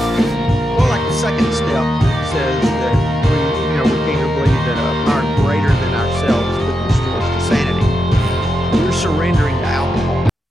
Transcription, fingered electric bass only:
Already playing: A#1
0.18 A#1
0.48 A#1
0.79 D#2
1.09 D#2
1.40 D#2
1.70 D#2
2.01 D#2
2.32 D#2
2.61 D#2
2.93 D#2
3.24 D#2
3.53 D#2
3.83 D#2
4.13 D#2
4.46 D#2
4.75 D#2
5.05 D#2
5.37 G2
5.68 F1
5.98 F1
6.29 F1
6.60 F1
6.90 F1
7.20 F1
7.50 F1
7.81 F1
8.12 F1
8.42 F1
8.72 F1
9.03 F1
9.34 F1
9.63 F1
9.93 F1
10.23 A1

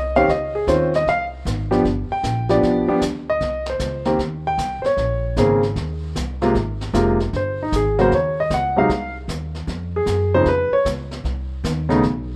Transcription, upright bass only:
Already playing: C2
0.28 C#2
0.67 D#2
1.06 C2
1.45 G#1
1.85 G1
2.10 muted upright bass stroke
2.23 A#1
2.62 B1
2.88 muted upright bass stroke
3.02 D2
3.41 C2
3.79 C#2
4.19 D#2
4.58 C2
4.83 muted upright bass stroke
4.97 A#1
5.36 G#1
5.76 D#2
6.16 C2
6.54 G#1
6.93 F1
7.33 G1
7.72 G#1
8.11 D#2
8.50 C#2
8.89 C2
9.28 D#2
9.67 F2
10.06 F#2
10.45 F2
10.71 muted upright bass stroke
10.85 C#2
11.24 C2
11.64 D#2
12.03 B1

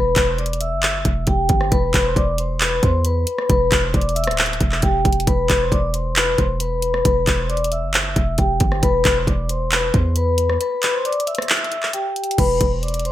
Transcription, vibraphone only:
Already playing: B4 B5
0.38 D5 D6
0.61 E5 E6
1.27 G4 G5
1.71 B4 B5
2.05 C5 C6
2.16 D5 D6
2.39 C5 C6
2.61 B4 B5
2.82 C5 C6
3.06 B4 B5
3.50 B4 B5
3.94 D5 D6
4.15 E5 E6
4.83 G4 G5
5.27 B4 B5
5.61 C5 C6
5.71 D5 D6
5.94 C5 C6
6.16 B4 B5
6.38 C5 C6
6.61 B4 B5
7.05 B4 B5
7.39 C5
7.49 D5 D6
7.72 E5 E6
8.39 G4 G5
8.83 B4 B5
9.17 C6
9.27 D5 D6
9.50 C5 C6
9.72 B4 B5
9.94 C5 C6
10.17 B4 B5
10.61 B4 B5
10.94 C5
11.05 D5 D6
11.27 E5 E6
11.94 G4 G5
12.38 B4 B5
12.82 D5 D6
13.05 C5 C6

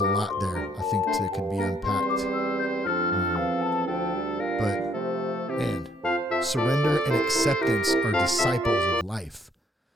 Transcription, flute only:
Already playing: D6
0.28 C6
0.54 A#5
0.79 A5
1.32 G5
1.58 A#5
1.83 C6
2.09 D6
2.33 E6
2.59 G6
2.85 F6
3.36 F5
3.62 A5
3.87 G5
4.39 F5
4.94 C5
6.04 A5
6.31 A5
6.57 A5
6.83 A5
7.10 A#5
7.36 A#5
7.61 A#5
7.88 A#5
8.14 A5
8.39 A5
8.65 A#5
8.93 A#5

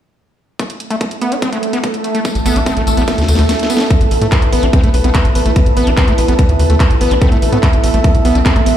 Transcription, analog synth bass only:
2.35 A1
2.46 A1
2.56 A1
2.77 A1
2.87 A1
2.97 A1
3.18 D2
3.28 D2
3.39 D2
4.01 A1
4.11 A1
4.21 A2
4.42 A1
4.53 A1
4.63 A1
4.84 B1
4.94 B1
5.04 B1
5.25 A1
5.35 A1
5.46 A1
5.66 A1
5.77 A1
5.87 A1
6.08 A1
6.18 A1
6.28 A1
6.49 D2
6.59 D2
6.70 D2
6.90 A1
7.01 A1
7.11 A1
7.32 A1
7.42 A1
7.53 A2
7.73 A1
7.84 A1
7.94 A1
8.15 B1
8.25 B1
8.35 B1
8.56 A1
8.66 A1

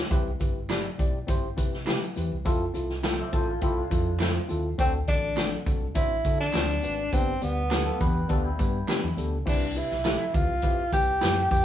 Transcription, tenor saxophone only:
4.80 C4
5.08 D4
5.95 E4
6.40 D4
7.14 C4
7.43 B3
9.48 D4
9.77 E4
10.35 F4
10.93 G4
11.51 G4

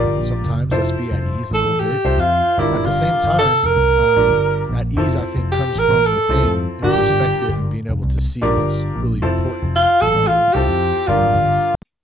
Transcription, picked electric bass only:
0.04 G1
0.18 A#1
0.44 F#1
0.71 F1
1.11 F1
1.51 A1
1.65 A1
2.05 C2
2.17 F2
2.58 G1
2.71 G#1
2.84 G1
3.24 G1
3.63 F1
3.76 C2
4.17 A#1
4.29 G1
4.69 A#1
4.95 F1
5.36 F1
5.76 A1
5.89 A1
6.29 C2
6.43 F2
6.83 G1
6.96 G#1
7.10 G1
7.49 G1
7.89 F1
8.03 C2
8.43 A#1
8.57 G1
8.96 A#1
9.22 F1
9.62 F1
10.02 A1
10.15 A1
10.55 C2
10.68 F2
11.08 G1
11.21 G#1
11.34 G1

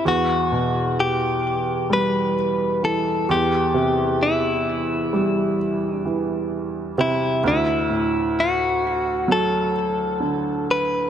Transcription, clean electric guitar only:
0.08 F#4
1.00 G4
1.93 B4
2.85 A4
3.31 G4
4.23 E4
5.96 D4
7.01 E4
7.48 E4
8.40 F#4
9.32 A4
10.71 B4

